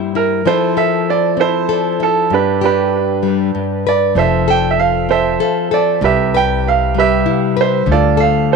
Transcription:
Already playing: nylon-string guitar G2 G3 A#3 E4 A#4, grand piano E4 C5
0.15 nylon-string guitar E4, grand piano A#4
0.45 nylon-string guitar F3 C4 E4 A4, grand piano E4 A4 C5
0.77 nylon-string guitar A4, grand piano E5
1.10 grand piano D5
1.37 nylon-string guitar C4, grand piano E4 A4 C5
1.69 nylon-string guitar A4
2.00 nylon-string guitar E4, grand piano A4
2.30 nylon-string guitar G2, grand piano D4 G4
2.34 grand piano B4
2.61 grand piano D4 G4, nylon-string guitar G4
2.65 grand piano B4
3.23 nylon-string guitar G3
3.55 nylon-string guitar G2
3.87 nylon-string guitar B4, grand piano D5
4.15 upright bass F1, nylon-string guitar F3, grand piano A4 C5 E5
4.48 nylon-string guitar A4, grand piano G5
4.71 grand piano E5
4.79 grand piano F5
5.09 nylon-string guitar C4, grand piano A4 C5 E5
5.40 nylon-string guitar A4
5.71 nylon-string guitar A4, grand piano D5
6.01 upright bass C2, nylon-string guitar C3, grand piano G4 B4
6.05 grand piano E5
6.34 nylon-string guitar B4, grand piano G5
6.68 grand piano F5
6.94 nylon-string guitar G3, grand piano G4 B4
7.00 grand piano E5
7.26 nylon-string guitar E4
7.57 nylon-string guitar B4
7.61 grand piano C5
7.86 upright bass D2, nylon-string guitar D3
7.91 grand piano F4 A4 D5
8.17 nylon-string guitar A4, grand piano F5
8.52 grand piano A4

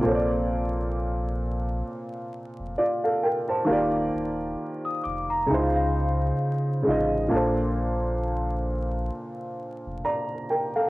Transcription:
0.01 upright piano A#2 A#3 C4
0.05 sub bass A#1, upright piano A4 C#5
0.15 upright piano D5
2.59 sub bass F1
2.78 upright piano F4 D5
3.04 upright piano A4 F5
3.23 upright piano A#4 G5
3.49 upright piano C5 A5
3.65 upright piano D#3 A#3 F4
3.69 sub bass D#1, upright piano G4 D5
4.15 sub bass D#1
4.85 celesta D#6
5.04 sub bass F1, celesta D6
5.30 celesta A#5
5.47 upright piano C#3 G#3 D#4, celesta G#5
5.51 sub bass C#2, upright piano E4 C5
5.59 upright piano F4
5.76 celesta F5
6.83 upright piano C#3 G#3
6.87 sub bass A1, upright piano D#4 F4 D#5
7.28 upright piano A#2 A#3 D4
7.33 sub bass A#1, upright piano A4 C5
9.86 sub bass F1
10.04 upright piano D5 A#5
10.50 upright piano A#4 G5
10.76 upright piano A4 F5

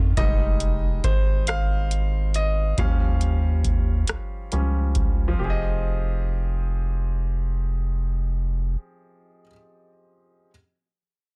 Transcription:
Already playing: analog synth bass F2, grand piano D#3 C#4 F4 G4 D#5, string section D#3 G3 A#3 C#4 F4
0.17 analog synth bass F1, grand piano G3 G#3 D#4 D#5, kick, closed hi-hat
0.60 closed hi-hat
1.04 analog synth bass G#1, grand piano C5, kick, closed hi-hat
1.47 grand piano F5, cross-stick, closed hi-hat
1.91 closed hi-hat
2.34 grand piano D#5, closed hi-hat
2.78 analog synth bass D#2, grand piano F3 G3 C#4 F5, kick, closed hi-hat
3.21 closed hi-hat
3.64 kick, closed hi-hat
4.07 analog synth bass C#2, cross-stick, closed hi-hat
4.52 analog synth bass C#2, grand piano F3 G3 C#4, closed hi-hat
4.95 kick, closed hi-hat
5.28 grand piano F3
5.34 grand piano C4
5.39 analog synth bass F1, grand piano G4
5.44 grand piano G#4
5.50 grand piano D#5

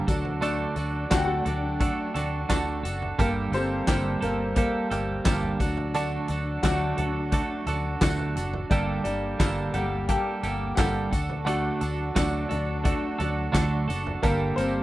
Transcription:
Already playing: grand piano A#3 A#4 C5
0.07 fingered electric bass D2, string section F#3 D4, grand piano F#3 A3 D4, clean electric guitar D4 F#4 A4, kick, closed hi-hat, tambourine
0.25 floor tom
0.41 clean electric guitar D3 A3 D4 F#4 A4, grand piano D4 D5, closed hi-hat, tambourine
0.76 fingered electric bass D2, clean electric guitar D4 F#4 A4, closed hi-hat, tambourine
1.10 fingered electric bass D2, clean electric guitar D3 A3 D4 F#4 A4, grand piano F#4 F#5, kick, snare, clap, closed hi-hat, tambourine
1.17 grand piano G5
1.25 grand piano F#4 F#5
1.45 fingered electric bass D2, clean electric guitar D4 F#4 A4, closed hi-hat, floor tom, tambourine
1.80 clean electric guitar A3 D4 F#4 A4, kick, closed hi-hat, tambourine
2.14 fingered electric bass D2, clean electric guitar D4 F#4 A4, closed hi-hat, floor tom, tambourine
2.49 fingered electric bass D2, clean electric guitar D3 A3 D4 F#4 A4, kick, snare, clap, closed hi-hat, tambourine
2.83 fingered electric bass F#1, clean electric guitar D4 F#4 A4, closed hi-hat, tambourine
3.02 floor tom
3.19 fingered electric bass G1, clean electric guitar G2 D3 G3 A#3 G4 A4, string section G3 A#3, grand piano A#3 A#4, kick, closed hi-hat, tambourine
3.52 fingered electric bass G1, grand piano G3 A4 C5, clean electric guitar G3 A#3 G4 A4, closed hi-hat, tambourine
3.56 grand piano A#3 C4
3.87 fingered electric bass G1, clean electric guitar G2 D3 G3 A#3 G4 A4, kick, snare, clap, closed hi-hat, tambourine
4.21 fingered electric bass G1, clean electric guitar G3 A#3 G4 A4, grand piano A#3 A#4, closed hi-hat, floor tom, tambourine
4.56 clean electric guitar G3 A#3 G4 A4, grand piano G3 A#3 A4 A#4, kick, closed hi-hat
4.90 fingered electric bass G1, clean electric guitar G3 A#3 G4 A4, closed hi-hat, floor tom, tambourine
5.25 fingered electric bass G1, clean electric guitar G2 D3 G3 A#3 G4 A4, kick, snare, clap, closed hi-hat, tambourine
5.43 floor tom
5.60 fingered electric bass D2, grand piano F#3 A3 D4, string section F#3 D4, clean electric guitar D4 F#4 A4, kick, closed hi-hat, tambourine
5.77 floor tom
5.94 clean electric guitar D3 A3 D4 F#4 A4, grand piano D4 D5, closed hi-hat, tambourine
6.28 fingered electric bass D2, clean electric guitar D4 F#4 A4, closed hi-hat, tambourine
6.63 fingered electric bass D2, clean electric guitar D3 A3 D4 F#4 A4, grand piano F#3 A3 D4 F#4 F#5, kick, snare, clap, closed hi-hat, tambourine
6.97 fingered electric bass D2, clean electric guitar D4 F#4 A4, closed hi-hat, floor tom
7.32 clean electric guitar A3 D4 F#4 A4, kick, closed hi-hat, tambourine
7.66 fingered electric bass D2, clean electric guitar D4 F#4 A4, closed hi-hat, floor tom, tambourine
8.01 fingered electric bass D2, clean electric guitar D3 A3 D4 F#4 A4, kick, snare, clap, closed hi-hat, tambourine
8.19 floor tom
8.36 fingered electric bass F#1, clean electric guitar D4 F#4 A4, closed hi-hat, tambourine
8.53 floor tom
8.70 fingered electric bass G1, clean electric guitar G2 D3 G3 A#3 G4 A4, string section G3 A#3, grand piano D4 D5, kick, closed hi-hat, tambourine
9.04 fingered electric bass G1, clean electric guitar G3 A#3 G4 A4, grand piano D4 D5, closed hi-hat, tambourine
9.39 fingered electric bass G1, clean electric guitar G2 D3 G3 A#3 G4 A4, kick, snare, clap, closed hi-hat, tambourine
9.74 fingered electric bass G1, grand piano G3 A#3 G4 A4 F#5, clean electric guitar G3 A#3 G4 A4, closed hi-hat, floor tom, tambourine
10.08 clean electric guitar G3 A#3 G4 A4, grand piano G4 G5, kick, closed hi-hat, tambourine
10.43 fingered electric bass G1, clean electric guitar G3 A#3 G4 A4, closed hi-hat, floor tom, tambourine
10.75 fingered electric bass G1, clean electric guitar G2 D3 G3 A#3 G4 A4, grand piano A4 F#5, kick, snare, clap, closed hi-hat, tambourine
11.11 fingered electric bass D2, string section F#3 D4, clean electric guitar D4 F#4 A4, kick, closed hi-hat, tambourine
11.29 floor tom
11.45 clean electric guitar D3 A3 D4 F#4 A4, grand piano F#4 F#5, closed hi-hat, tambourine
11.81 fingered electric bass D2, clean electric guitar D4 F#4 A4, closed hi-hat, tambourine
12.15 fingered electric bass D2, clean electric guitar D3 A3 D4 F#4 A4, grand piano F#3 A3 D4, kick, snare, clap, closed hi-hat, tambourine
12.49 fingered electric bass D2, clean electric guitar D4 F#4 A4, grand piano D4 D5, closed hi-hat, floor tom, tambourine
12.84 clean electric guitar A3 D4 F#4 A4, grand piano D5, kick, closed hi-hat, tambourine
12.88 grand piano D4
13.18 fingered electric bass D2, grand piano F#3 A3 D4, clean electric guitar D4 F#4 A4, closed hi-hat, floor tom, tambourine
13.52 fingered electric bass D2, clean electric guitar D3 A3 D4 F#4 A4, kick, snare, clap, closed hi-hat, tambourine
13.88 fingered electric bass F#1, clean electric guitar D4 F#4 A4, closed hi-hat, tambourine
14.07 floor tom
14.23 fingered electric bass G1, clean electric guitar G2 D3 G3 A#3 G4 A4, string section G3 A#3, grand piano A#3 A#4, kick, closed hi-hat, tambourine
14.56 fingered electric bass G1, clean electric guitar G3 A#3 G4 A4, grand piano C4 C5, closed hi-hat, tambourine

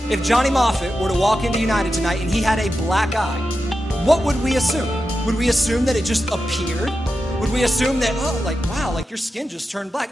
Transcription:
Already playing: sub bass C2, ambient pad C3 C4 D4 G4 E5, upright piano C4, clean electric guitar D4
0.34 sub bass C2, clean electric guitar E4, closed hi-hat
0.74 clean electric guitar G4, upright piano C5 D5 E5, kick, closed hi-hat
1.14 sub bass G1, clean electric guitar F4, kick, closed hi-hat
1.53 sub bass G1, clean electric guitar E4, upright piano C5 D5 E5, cross-stick, closed hi-hat
1.93 sub bass A1, closed hi-hat
2.32 sub bass D2, ambient pad F3 A3, upright piano D4, kick, closed hi-hat
2.72 closed hi-hat
3.12 clean electric guitar F4, cross-stick, closed hi-hat
3.51 sub bass C2, closed hi-hat
3.72 clean electric guitar G4
3.90 sub bass D2, upright piano A4 D5 F5, kick, closed hi-hat
4.30 kick, closed hi-hat
4.51 clean electric guitar A4
4.69 upright piano A4 D5 F5, clean electric guitar A4, cross-stick, closed hi-hat
5.08 sub bass A1, closed hi-hat
5.48 sub bass D2, ambient pad D3 A#3 C4, upright piano D4, kick, closed hi-hat
5.88 closed hi-hat
6.08 sub bass D2
6.28 clean electric guitar F4, cross-stick, closed hi-hat
6.67 sub bass D2, closed hi-hat
6.88 clean electric guitar G4
7.06 upright piano A#4 C5 D5, kick, closed hi-hat
7.46 sub bass F1, kick, closed hi-hat
7.66 clean electric guitar A4
7.85 sub bass F1, upright piano A#4 C5 D5, clean electric guitar A#4, cross-stick, closed hi-hat
8.24 sub bass C2, closed hi-hat
8.63 sub bass F1, upright piano F3, ambient pad F3 A3, kick, closed hi-hat

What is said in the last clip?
If Johnny Moffat were to walk into United tonight and he had a black eye, what would we assume? Would we assume that it just appeared? Would we assume that, oh, like, wow, like your skin just turned black?